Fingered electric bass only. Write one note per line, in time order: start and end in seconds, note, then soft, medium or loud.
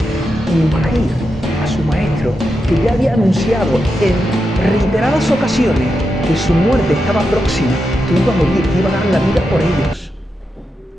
0.01 0.20 D1 medium
0.25 0.44 D1 loud
0.49 0.68 D1 medium
0.72 0.91 D1 medium
0.96 1.15 D1 loud
1.20 1.39 D1 loud
1.44 1.64 F1 loud
1.67 1.87 D1 medium
1.92 2.11 D1 medium
2.16 2.35 G1 medium
2.41 2.60 D1 loud
2.64 2.83 D1 medium
2.88 3.07 D1 loud
3.10 3.30 A1 medium
3.35 3.74 G1 medium
3.85 4.07 A1 medium
4.08 4.31 A1 medium
4.31 4.54 A1 loud
4.57 4.79 A1 medium
4.80 5.02 A1 loud
5.04 5.27 D2 medium
5.29 5.51 A1 loud
5.53 5.75 F#1 medium
5.76 5.98 G1 loud
6.00 6.22 G1 medium
6.25 6.47 G1 loud
6.49 6.71 G2 medium
6.73 6.95 D2 medium
6.98 7.19 F2 medium
7.22 7.43 G1 loud
7.46 7.67 C2 medium
7.70 7.92 C2 medium
7.93 8.15 C2 medium
8.19 8.40 C2 loud
8.41 8.63 C2 medium
8.65 8.87 C2 loud
8.91 9.12 F2 medium
9.14 9.35 C2 loud
9.37 9.59 G1 medium
9.63 9.84 G1 loud
9.85 9.93 G1 medium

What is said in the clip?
y ungir a su maestro, que ya había anunciado en reiteradas ocasiones que su muerte estaba próxima, que iba a morir, que iba a dar la vida por ellos.